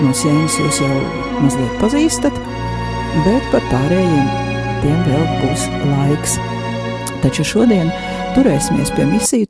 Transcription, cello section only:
0.05 C#4
1.29 B3
2.48 A#3
3.69 G#3
4.88 F#3
6.06 A#3
7.67 F#3
8.48 G#3

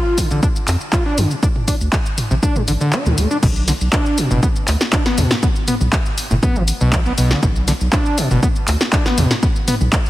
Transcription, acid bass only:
Already playing: F4
0.18 D3
0.31 D3
0.43 D4
0.93 F4
1.06 D4
1.18 D3
1.31 C3
1.43 D4
1.68 D4
2.31 C3
2.43 D4
2.56 G3
2.68 D3
2.81 D3
2.93 D4
3.06 D3
3.18 A3
3.31 D4
3.43 B2
3.68 D3
3.93 D4
4.18 B2
4.31 B2
4.43 B3
4.93 D4
5.06 B3
5.18 B2
5.31 A2
5.43 B3
5.68 B3
6.31 A2
6.43 B3
6.56 E3
6.81 B2
6.93 F#3
7.06 B3
7.18 B2
7.31 D3
7.43 B2
7.68 D3
7.93 D4
8.18 B2
8.31 B2
8.43 B3
8.93 D4
9.06 B3
9.18 B2
9.31 A2
9.43 B3
9.68 B3

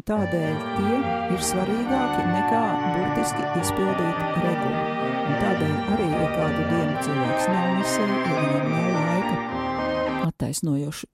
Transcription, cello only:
0.16 G2
0.45 A2
0.73 G2
1.03 F2
1.31 D#2
1.61 C2
1.89 D2
2.18 G2
2.46 A#2
2.74 D3
3.02 A#2
3.31 A2
3.60 G2
3.88 C3
4.16 D#3
4.44 G3
4.73 D#3
5.00 C3
5.28 A#2
5.56 G2
5.85 D#2
6.12 D2
6.40 F2
6.68 A2
6.96 C3
8.65 A#2
9.50 D#2

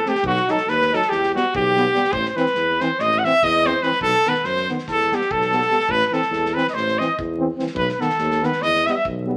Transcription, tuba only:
0.24 B1
0.67 D#2
1.10 E2
1.55 B1
2.12 A1
2.56 E2
3.00 A1
3.43 E2
4.01 B1
4.44 F#2
4.89 E2
5.32 B1
5.88 A1
6.31 E2
6.74 A1
7.19 E2
7.75 B1
8.19 D#2
8.62 E2
9.05 B1

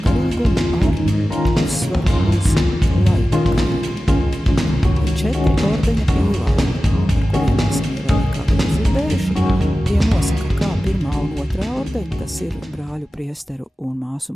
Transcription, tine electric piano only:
0.06 D#3 G#3 C#4 F4
0.20 C#4 F4
0.33 C#4 D#4
0.45 D#3 G#3 C#4 F4
0.81 D#3 G#3 C#4 D#4
1.30 D#3 G#3 C#4 F4 A#5
1.56 D#3 G#3 C#4 G#4 F5
1.83 C#4 F4 C#5
2.07 D#3 G#3 C#4 F4
2.21 C#4 G#4
2.34 C#4 F4
2.46 D#3 G#3 C#4 F4
2.82 D#3 G#3 C#4 F4
3.32 D#3 G#3 C#4 F4
3.58 D#3 G#3 C#4 F4
3.82 C#4 G4
4.08 D#3 G#3 C#4 F4
4.22 C#4 G#4
4.34 C#4 G#4
4.48 D#3 G#3 C#4 F4
4.85 D#3 G#3 C#4 F#4
5.34 D#3 G#3 C#4 F#4
5.59 D#3 G#3 C#4 G#4
5.84 C#4 G#4
6.09 D#3 G#3 C#4 F#4
6.23 C#4 D#4
6.33 C#4 G#4
6.46 D#3 G#3 C#4 G#4
6.85 D#3 G#3 C#4 G#4
7.33 D#3 G#3 C#4 F#4
7.59 D#3 G#3 C#4 G#4
7.86 C#4 F#4
8.10 D#3 G#3 C#4 G#4
8.25 C#4 D#4
8.37 C#4 D#4
8.50 D#3 G#3 C#4 G#4
8.85 D#3 G#3 C#4 D#4
9.35 D#3 G#3 C#4 F#4
9.61 D#3 G#3 C#4 F#4
9.86 C#4 D#4
10.11 D#3 G#3 C#4 F#4
10.51 D#3 G#3 C#4 G#4
10.87 C#4 D#4
11.13 D#3 G#3 C#4 F#4
11.38 C#4 G#4
11.76 D#3 G#3 C#4 G#4
12.11 D#3 G#3 C#4 F#4
12.50 D#3 G#3 C#4 D#4
12.88 C#4 D#4 G#5
13.12 D#3 G#3 C#4 F#4 F#5
13.37 C#4 F#4 F#5
13.64 D#5
13.78 D#3 G#3 C#4 D#4
13.90 C#5

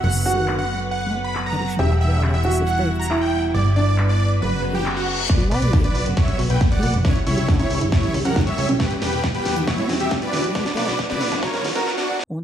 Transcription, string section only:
Already playing: B3 F#5
0.04 D3 F#3 B4
1.79 E3 G3 E4
3.54 D3 B3 B4
4.42 C#3 F#3 F#4
5.29 D3 F#3 B3 F#4 B4
7.05 C#3 E3 G3 E4 G4
8.80 B3 F#4
10.55 D3 F#3 B3 F#4 B4

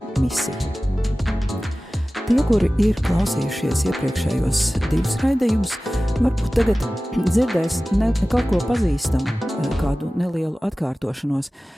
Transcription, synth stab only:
Already playing: A3 C#4 E4 F#4 G#4
0.16 A3 C#4 E4 F#4 G#4
0.31 A3 C#4 E4 F#4 G#4
1.27 A3 C#4 E4 F#4 G#4
1.49 A3 C#4 E4 F#4 G#4
2.16 A3 C#4 E4 F#4 G#4
2.38 B3 C4 E4 G4 A4
3.05 B3 C4 E4 G4 A4
3.27 B3 C4 E4 G4 A4
3.71 B3 C4 E4 G4 A4
3.86 B3 C4 E4 G4 A4
4.82 B3 C4 E4 G4 A4
5.04 B3 C4 E4 G4 A4
5.49 B3 C4 E4 G4 A4
5.86 B3 C4 E4 G4 B4
5.93 B3 C4 E4 G4 B4
6.60 B3 C4 E4 G4 A4
6.82 B3 C4 E4 G4 A4
7.27 B3 C4 E4 G4 A4
7.41 B3 C4 E4 G4 A4
8.38 B3 C4 E4 G4 A4
8.60 B3 C4 E4 G4 A4
9.04 B3 C4 E4 G4 A4
9.41 B3 C4 E4 G4 B4
9.49 A3 C#4 E4 F#4 A4
9.71 A3 C#4 E4 F#4 G#4

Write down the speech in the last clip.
misija. Tie, kuri ir klausījušies iepriekšējos divus raidījumus, varbūt tagad dzirdēs ne, kaut ko pazīstamu, eh, kādu nelielu atkārtošanos,